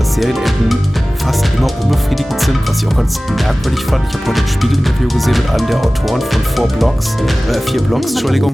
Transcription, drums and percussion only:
0.22 open hi-hat
0.35 closed hi-hat
0.47 kick, clap, closed hi-hat
0.71 open hi-hat, high woodblock
0.84 closed hi-hat
0.95 kick, clap, closed hi-hat
1.20 open hi-hat
1.33 closed hi-hat
1.44 kick, clap, closed hi-hat
1.57 closed hi-hat, high woodblock
1.69 open hi-hat
1.82 closed hi-hat
1.93 kick, closed hi-hat
2.18 open hi-hat
2.31 closed hi-hat
2.42 kick, clap, closed hi-hat
2.55 high woodblock
2.67 open hi-hat, high woodblock
2.79 closed hi-hat
2.91 kick, closed hi-hat
3.15 open hi-hat
3.28 closed hi-hat
3.39 kick, clap, closed hi-hat
3.52 closed hi-hat
3.64 open hi-hat
3.77 open hi-hat, high woodblock
3.88 kick, closed hi-hat
4.13 open hi-hat
4.26 closed hi-hat
4.37 kick, clap, closed hi-hat
4.61 open hi-hat, high woodblock
4.74 closed hi-hat
4.85 kick, clap, closed hi-hat
5.10 open hi-hat
5.23 closed hi-hat
5.34 kick, clap, closed hi-hat
5.47 closed hi-hat, high woodblock
5.59 open hi-hat
5.72 closed hi-hat
5.83 kick, closed hi-hat
5.96 closed hi-hat
6.08 open hi-hat
6.21 closed hi-hat
6.32 kick, clap, closed hi-hat
6.45 closed hi-hat, high woodblock
6.57 open hi-hat, high woodblock
6.70 closed hi-hat
6.81 kick, closed hi-hat
7.05 open hi-hat
7.18 closed hi-hat
7.29 kick, clap, closed hi-hat
7.43 closed hi-hat
7.54 open hi-hat
7.67 open hi-hat, high woodblock
7.78 closed hi-hat
8.03 open hi-hat
8.16 closed hi-hat
8.27 closed hi-hat

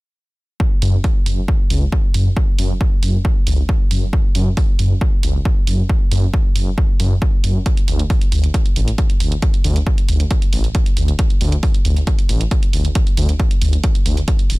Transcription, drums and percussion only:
0.60 kick
0.82 open hi-hat
1.04 kick, open hi-hat
1.26 open hi-hat
1.48 kick
1.70 open hi-hat
1.92 kick
2.14 open hi-hat
2.37 kick
2.59 open hi-hat
2.81 kick
3.03 open hi-hat
3.25 kick
3.47 open hi-hat
3.69 kick
3.91 open hi-hat
4.13 kick
4.35 open hi-hat
4.57 kick, open hi-hat
4.79 open hi-hat
5.01 kick
5.23 open hi-hat
5.45 kick
5.67 open hi-hat
5.89 kick
6.12 open hi-hat
6.34 kick
6.56 open hi-hat
6.78 kick
7.00 open hi-hat
7.22 kick
7.44 open hi-hat
7.66 kick, closed hi-hat
7.77 closed hi-hat
7.88 open hi-hat
7.99 closed hi-hat
8.10 kick, open hi-hat
8.21 closed hi-hat
8.32 open hi-hat
8.44 closed hi-hat
8.54 kick, closed hi-hat
8.66 closed hi-hat
8.76 open hi-hat
8.88 closed hi-hat
8.98 kick, closed hi-hat
9.10 closed hi-hat
9.20 open hi-hat
9.32 closed hi-hat
9.42 kick, closed hi-hat
9.54 closed hi-hat
9.64 open hi-hat
9.76 closed hi-hat
9.87 kick
9.98 closed hi-hat
10.09 open hi-hat
10.20 closed hi-hat
10.31 kick, closed hi-hat
10.42 closed hi-hat
10.53 open hi-hat
10.64 closed hi-hat
10.75 kick, closed hi-hat
10.86 closed hi-hat
10.97 open hi-hat
11.08 closed hi-hat
11.19 kick, closed hi-hat
11.30 closed hi-hat
11.41 open hi-hat
11.52 closed hi-hat
11.63 kick, open hi-hat
11.74 closed hi-hat
11.85 open hi-hat
11.96 closed hi-hat
12.07 kick, closed hi-hat
12.19 closed hi-hat
12.29 open hi-hat
12.41 closed hi-hat
12.51 kick, closed hi-hat
12.63 closed hi-hat
12.73 open hi-hat
12.85 closed hi-hat
12.95 kick, closed hi-hat
13.07 closed hi-hat
13.17 open hi-hat
13.29 closed hi-hat
13.40 kick, closed hi-hat
13.51 closed hi-hat
13.62 open hi-hat
13.73 closed hi-hat
13.84 kick, closed hi-hat
13.95 closed hi-hat
14.06 open hi-hat
14.17 closed hi-hat
14.28 kick, closed hi-hat
14.39 closed hi-hat
14.50 open hi-hat

